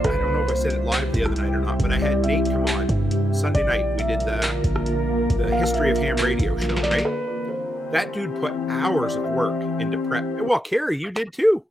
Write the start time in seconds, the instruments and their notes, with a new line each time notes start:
0.04 808-style bass C2, ambient pad C3 G3 E4 G4, felt piano B4, kick, closed hi-hat
0.48 felt piano C5, closed hi-hat
0.70 closed hi-hat
0.92 clap, closed hi-hat
1.14 808-style bass C2, kick, closed hi-hat
1.25 cross-stick
1.36 closed hi-hat
1.80 808-style bass C2, kick, closed hi-hat
2.02 felt piano D5
2.23 felt piano E5, closed hi-hat
2.45 closed hi-hat
2.67 clap, closed hi-hat
2.89 808-style bass G2, kick, closed hi-hat
3.11 closed hi-hat
3.55 808-style bass A#1, ambient pad D3 A#3 F4 A#4, felt piano D5, kick, closed hi-hat
3.99 felt piano E5, closed hi-hat
4.20 closed hi-hat
4.42 clap, closed hi-hat
4.64 808-style bass A#1, kick, closed hi-hat
4.76 cross-stick
4.86 closed hi-hat
5.30 808-style bass A#1, kick, closed hi-hat
5.52 felt piano F5
5.63 cross-stick
5.74 felt piano E5, closed hi-hat
5.96 closed hi-hat
6.17 clap, closed hi-hat
6.39 808-style bass A#1, kick, closed hi-hat
6.61 snare, closed hi-hat
6.69 snare
6.77 snare
6.83 felt piano D5, snare
6.91 snare
6.98 snare
7.05 ambient pad E3 C4 G4, felt piano B4
7.49 felt piano C5
9.03 felt piano D5
9.24 felt piano E5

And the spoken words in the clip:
I don't know if I said it live the other night or not, but I had Nate come on Sunday night. We did the the history of ham radio show, right? That dude put hours of work into prep. Well, Carrie, you did too.